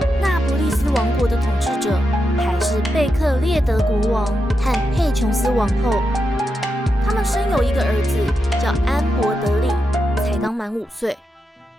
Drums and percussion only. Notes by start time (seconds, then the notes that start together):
0.01 kick, closed hi-hat
0.25 closed hi-hat
0.48 closed hi-hat
0.72 kick, cross-stick, closed hi-hat
0.80 closed hi-hat
0.88 closed hi-hat
0.96 finger snap, closed hi-hat
1.19 kick, closed hi-hat
1.43 closed hi-hat
1.67 closed hi-hat
2.61 cross-stick
2.85 finger snap
3.08 kick
3.56 kick
3.79 kick, closed hi-hat
4.03 closed hi-hat
4.26 closed hi-hat
4.50 kick, cross-stick, closed hi-hat
4.58 closed hi-hat
4.66 closed hi-hat
4.74 finger snap, closed hi-hat
4.97 kick, closed hi-hat
5.21 closed hi-hat
5.45 closed hi-hat
5.68 closed hi-hat
5.92 closed hi-hat
6.15 closed hi-hat
6.39 closed hi-hat
6.47 closed hi-hat
6.55 closed hi-hat
6.63 finger snap, closed hi-hat
6.86 kick, closed hi-hat
7.10 closed hi-hat
7.34 closed hi-hat
7.57 kick, closed hi-hat
7.81 closed hi-hat
8.04 closed hi-hat
8.28 kick, cross-stick, closed hi-hat
8.36 closed hi-hat
8.44 closed hi-hat
8.52 finger snap, closed hi-hat
8.75 kick, closed hi-hat
8.99 closed hi-hat
9.23 closed hi-hat
9.46 closed hi-hat
9.70 closed hi-hat
9.93 closed hi-hat
10.17 cross-stick, closed hi-hat, open hi-hat
10.25 closed hi-hat
10.33 closed hi-hat